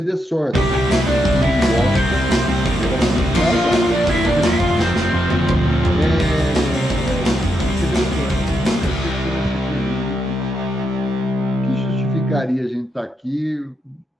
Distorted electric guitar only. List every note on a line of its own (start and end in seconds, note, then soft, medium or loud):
0.54 0.70 C3 loud
0.54 0.71 G3 loud
0.54 0.71 C4 loud
0.54 0.72 E4 loud
0.70 0.88 C3 medium
0.70 0.89 G3 medium
0.70 0.89 C4 medium
0.70 0.90 E4 medium
0.88 1.06 C3 medium
0.88 1.07 G3 medium
0.88 1.07 C4 loud
0.88 1.08 E4 loud
1.07 1.22 C3 medium
1.07 1.22 G3 medium
1.07 1.23 C4 medium
1.07 1.24 E4 loud
1.23 1.40 C3 loud
1.23 1.40 G3 medium
1.23 1.40 C4 loud
1.23 1.41 E4 medium
1.41 1.57 C3 medium
1.41 1.58 G3 medium
1.41 1.58 C4 medium
1.41 1.59 E4 medium
1.58 1.75 C3 medium
1.58 1.76 G3 loud
1.58 1.76 C4 loud
1.58 1.77 E4 loud
1.76 1.93 C3 medium
1.76 1.94 G3 medium
1.76 1.94 C4 medium
1.76 1.95 E4 medium
1.94 2.10 C3 loud
1.94 2.11 G3 loud
1.94 2.11 C4 loud
1.94 2.12 E4 loud
2.11 2.27 C3 medium
2.11 2.28 G3 medium
2.11 2.28 C4 medium
2.11 2.29 E4 medium
2.28 2.46 C3 medium
2.28 2.46 G3 medium
2.28 2.47 C4 medium
2.28 2.48 E4 loud
2.47 2.62 C3 medium
2.47 2.63 G3 medium
2.47 2.64 C4 medium
2.47 2.64 E4 medium
2.64 2.80 C3 medium
2.64 2.81 G3 medium
2.64 2.81 C4 medium
2.64 2.82 E4 loud
2.81 2.98 C3 medium
2.81 2.99 G3 medium
2.81 2.99 C4 medium
2.81 3.00 E4 medium
2.99 3.15 C3 loud
2.99 3.15 G3 medium
2.99 3.16 C4 loud
2.99 3.16 E4 loud
3.16 3.33 C3 medium
3.16 3.34 G3 medium
3.16 3.34 C4 medium
3.16 3.35 E4 medium
3.34 3.51 A#2 loud
3.34 3.52 F3 loud
3.34 3.52 A#3 loud
3.34 3.53 D4 loud
3.52 3.70 A#2 medium
3.52 3.71 F3 medium
3.52 3.71 A#3 medium
3.52 3.71 D4 loud
3.71 3.86 A#2 loud
3.71 3.88 F3 loud
3.71 3.88 A#3 medium
3.71 3.88 D4 medium
3.87 4.05 A#2 medium
3.87 4.05 F3 medium
3.87 4.06 A#3 medium
3.87 4.07 D4 medium
4.06 4.23 A#2 medium
4.06 4.24 F3 loud
4.06 4.25 A#3 loud
4.06 4.25 D4 medium
4.24 4.40 A#2 medium
4.24 4.41 F3 medium
4.24 4.41 A#3 medium
4.24 4.42 D4 medium
4.42 4.58 A#2 medium
4.42 4.59 F3 loud
4.42 4.59 A#3 loud
4.42 4.59 D4 loud
4.59 4.75 F2 medium
4.59 4.76 C3 medium
4.59 4.76 F3 loud
4.59 4.77 A3 loud
4.59 4.78 C4 loud
4.76 4.93 F2 loud
4.76 4.94 C3 loud
4.76 4.95 F3 loud
4.76 4.95 A3 loud
4.76 4.95 C4 loud
4.94 5.11 F2 medium
4.94 5.12 C3 medium
4.94 5.12 F3 medium
4.94 5.13 A3 medium
4.94 5.13 C4 loud
5.12 5.28 F2 medium
5.12 5.29 C3 loud
5.12 5.30 F3 loud
5.12 5.30 A3 medium
5.12 5.31 C4 loud
5.30 5.46 F2 medium
5.30 5.47 C3 medium
5.30 5.47 F3 medium
5.30 5.48 A3 loud
5.30 5.49 C4 loud
5.47 5.64 F2 medium
5.47 5.64 C3 medium
5.47 5.65 F3 medium
5.47 5.65 A3 loud
5.47 5.65 C4 loud
5.65 5.82 F2 medium
5.65 5.82 C3 medium
5.65 5.84 F3 medium
5.65 5.84 A3 medium
5.65 5.84 C4 medium
5.83 5.99 F2 medium
5.83 6.00 C3 loud
5.83 6.01 F3 loud
5.83 6.01 A3 medium
5.83 6.01 C4 loud
6.00 6.17 F2 medium
6.00 6.17 C3 medium
6.00 6.18 F3 medium
6.00 6.18 A3 medium
6.00 6.18 C4 loud
6.18 6.54 C3 medium
6.18 6.55 G3 loud
6.18 6.55 C4 loud
6.18 6.55 E4 loud
6.54 6.71 C3 medium
6.54 6.72 G3 medium
6.54 6.73 C4 medium
6.54 6.73 E4 medium
6.72 6.88 C3 medium
6.72 6.89 G3 medium
6.72 6.90 C4 medium
6.72 6.90 E4 medium
6.89 7.23 C3 medium
6.89 7.24 G3 medium
6.89 7.24 C4 medium
6.89 7.24 E4 medium
7.24 7.41 C3 medium
7.24 7.42 G3 medium
7.24 7.42 C4 medium
7.24 7.43 E4 medium
7.41 7.57 C3 medium
7.41 7.58 G3 medium
7.41 7.58 C4 medium
7.41 7.59 E4 medium
7.59 7.92 C3 loud
7.59 7.92 G3 loud
7.59 7.93 C4 loud
7.59 7.94 E4 loud
7.93 8.09 C3 medium
7.93 8.10 G3 medium
7.93 8.11 C4 medium
7.93 8.11 E4 medium
8.10 8.26 C3 medium
8.10 8.27 G3 medium
8.10 8.28 C4 medium
8.10 8.29 E4 medium
8.27 8.63 C3 medium
8.27 8.63 G3 medium
8.27 8.63 C4 loud
8.27 8.64 E4 loud
8.64 8.81 C3 medium
8.64 8.82 G3 medium
8.64 8.82 C4 medium
8.64 8.83 E4 medium
8.82 12.36 C3 medium
8.82 12.38 G3 medium
8.82 12.38 C4 medium
8.82 12.40 E4 medium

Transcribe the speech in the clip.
dê sorte, porque quem não gosta geralmente dá azar. É... E você deu sorte não quer dizer que você vai ser feliz. Então, o que justificaria a gente estar tá aqui